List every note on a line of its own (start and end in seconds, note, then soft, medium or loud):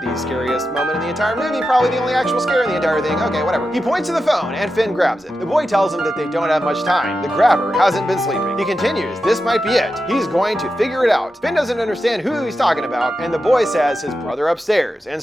0.05 0.42 E1 medium
0.05 0.42 E2 medium
0.47 0.72 A#3 soft
0.47 0.72 C#4 medium
0.47 0.72 G4 medium
0.47 0.72 E5 medium
0.47 0.70 E6 loud
0.76 1.16 G5 medium
0.76 1.16 D#6 medium
0.76 1.12 G6 loud
0.93 1.30 F1 medium
0.93 1.30 F2 medium
1.20 1.36 F5 medium
1.20 1.34 F6 medium
1.37 1.61 A3 medium
1.37 1.60 C4 medium
1.37 1.61 D#4 medium
1.37 1.61 D#5 medium
1.37 1.58 D#6 medium
1.62 1.79 A5 medium
1.62 1.76 A6 loud
1.80 2.16 A#1 loud
1.80 2.16 A#2 loud
2.23 2.47 F3 medium
2.23 2.47 A#3 medium
2.23 2.48 D4 medium
2.23 2.48 D5 medium
2.23 2.45 D6 loud
2.48 2.65 F5 medium
2.48 2.63 F6 loud
2.65 3.03 D#2 medium
2.65 3.03 D#3 medium
2.65 2.90 G3 soft
2.65 2.90 A#3 soft
2.65 2.90 D4 medium
2.65 2.91 D#5 medium
2.65 2.88 D#6 loud
2.92 3.09 C5 medium
2.92 3.07 C6 medium
3.08 3.46 F1 medium
3.08 3.46 F2 medium
3.08 3.33 G3 medium
3.08 3.34 A3 soft
3.08 3.34 D#4 soft
3.08 3.34 D5 medium
3.08 3.32 D6 medium
3.35 3.52 C5 medium
3.35 3.50 C6 medium
3.53 3.91 A#1 medium
3.53 3.90 A#2 medium
3.53 4.81 A#4 medium
3.53 4.81 F5 soft
3.53 4.65 A#5 medium
3.98 4.22 F3 soft
3.98 4.22 A#3 soft
3.98 4.22 D4 soft
4.42 4.78 F1 medium
4.42 4.78 F2 medium
4.85 5.09 F3 soft
4.85 5.09 A#3 soft
4.85 5.09 D4 soft
5.28 5.66 A#2 medium
5.72 5.96 F3 soft
5.72 5.96 A#3 soft
5.72 5.97 D4 soft
5.72 5.97 D5 medium
5.72 5.94 D6 medium
5.99 6.40 F5 medium
5.99 6.40 D6 medium
5.99 6.36 F6 medium
6.16 6.53 D3 medium
6.41 6.59 D#5 medium
6.41 6.57 D#6 medium
6.61 6.85 F3 soft
6.61 6.85 A#3 medium
6.61 6.86 D4 medium
6.61 6.85 D5 medium
6.61 6.83 D6 medium
6.86 7.03 G5 medium
6.86 7.01 G6 loud
7.03 7.41 G2 medium
7.03 7.29 F5 medium
7.03 7.26 F6 medium
7.29 7.47 D5 medium
7.29 7.44 D6 loud
7.48 7.73 G3 medium
7.48 7.73 B3 medium
7.48 7.73 D4 medium
7.48 7.73 D5 medium
7.48 7.70 D6 loud
7.74 7.90 B4 medium
7.74 7.89 B5 loud
7.92 8.29 C3 medium
7.92 8.17 A4 medium
7.92 8.14 A5 medium
8.16 8.34 G4 medium
8.16 8.32 G5 medium
8.33 8.58 G3 medium
8.33 8.59 A#3 medium
8.33 8.59 E4 medium
8.33 8.60 D5 medium
8.33 8.57 D6 loud
8.62 8.78 C5 medium
8.62 8.76 C6 medium
8.78 9.16 F#2 loud
9.23 9.47 F#3 medium
9.23 9.47 A#3 medium
9.23 9.47 E4 medium
9.23 9.48 C#5 medium
9.23 9.46 C#6 loud
9.50 9.67 E5 medium
9.50 9.65 E6 loud
9.67 10.04 C#2 medium
9.67 9.92 F#5 medium
9.67 9.89 F#6 loud
9.93 10.10 E5 medium
9.93 10.08 E6 medium
10.11 10.35 F#3 soft
10.11 10.36 A#3 medium
10.11 10.36 E4 soft
10.11 10.36 C#5 medium
10.11 10.33 C#6 loud
10.38 10.54 A#4 soft
10.38 10.53 A#5 medium
10.54 10.92 F2 medium
10.54 12.09 D5 medium
10.54 12.09 A#5 medium
10.54 11.89 D6 medium
10.99 11.23 A#3 soft
10.99 11.23 F4 soft
11.43 11.80 F2 medium
11.86 12.10 A3 soft
11.86 12.10 C4 soft
11.86 12.11 F4 soft
12.30 12.67 A#2 medium
12.74 12.99 A#3 soft
12.74 12.99 D4 soft
12.74 12.99 F4 soft
12.74 12.99 D5 medium
12.74 12.97 D6 medium
13.01 13.43 F5 medium
13.01 13.42 D6 medium
13.01 13.38 F6 loud
13.18 13.55 D#2 medium
13.44 13.61 D#5 medium
13.44 13.59 D#6 medium
13.61 13.86 A#3 soft
13.61 13.86 D4 soft
13.61 13.86 G4 soft
13.61 13.87 D5 medium
13.61 13.84 D6 medium
13.88 14.05 G5 medium
13.88 14.03 G6 medium
14.07 14.32 E2 medium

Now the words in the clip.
The scariest moment in the entire movie, probably the only actual scare in the entire thing. Okay, whatever. He points to the phone and Finn grabs it. The boy tells him that they don't have much time. The grabber hasn't been sleeping. He continues, this might be it. He's going to figure it out. Finn doesn't understand who he's talking about, and the boy says his brother upstairs and